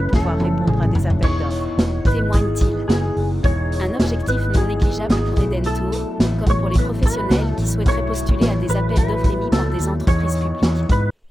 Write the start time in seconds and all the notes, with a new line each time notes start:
Already playing: E3 A3 C#4 B4
0.11 E1 F#2 E3 A4, kick, snare
0.15 A3 C#4
0.40 F#1, high tom
0.67 A1 G#4, mid tom
0.83 mid tom
0.95 F#1, floor tom
1.10 floor tom
1.22 E1 E3 B3 C#5, kick, crash
1.26 D#4 G#4
1.50 closed hi-hat
1.78 E1, snare, closed hi-hat
2.05 G#1 B4, kick, closed hi-hat
2.33 E3 B3 D#4 G#4, kick, closed hi-hat
2.61 kick, closed hi-hat
2.88 F#1 E3 B3 D#4 G#4, snare, closed hi-hat
3.16 F#1, open hi-hat
3.43 E1 E3 B3 D#4 G#4 C#5, kick, closed hi-hat
3.72 closed hi-hat
3.99 E1 E3 B3 D#4 G#4, snare, closed hi-hat
4.26 G#1 B4, closed hi-hat
4.53 E3 B3 D#4 G#4, kick, closed hi-hat
4.82 kick, closed hi-hat
5.08 G#1 E3 B3 D#4 G#4, snare, closed hi-hat
5.13 G#4
5.25 snare
5.36 B1 B2 F#3 A3 E4, kick, closed hi-hat
5.64 A4, closed hi-hat
5.92 closed hi-hat
6.19 A1 B2 F#3 A3 E4, snare, closed hi-hat
6.46 A1 C#5, kick, closed hi-hat
6.74 B2 F#3 A3, kick, closed hi-hat
6.78 E4 B4
7.02 B4, kick, closed hi-hat
7.30 C#2 B2 F#3 A3, snare, closed hi-hat
7.35 E4
7.46 snare
7.57 A1, closed hi-hat
7.85 B1 B2 F#3 A3 E4 C#5, kick, closed hi-hat
8.13 closed hi-hat
8.29 kick
8.41 A1 B2 F#3 A3, snare, closed hi-hat
8.45 E4
8.68 A1 B4, closed hi-hat
8.96 B2 F#3 A3 B4, kick, closed hi-hat
9.00 E4
9.24 kick, closed hi-hat
9.52 C#2 B2 F#3 A3 E4 A4, snare, closed hi-hat
9.79 D#2, closed hi-hat
10.07 E2 E3 B3 D#4 G#4 C#5, kick, closed hi-hat
10.35 closed hi-hat
10.62 E2 E3 B3 D#4 G#4, snare, closed hi-hat
10.89 G#2 B4, kick, closed hi-hat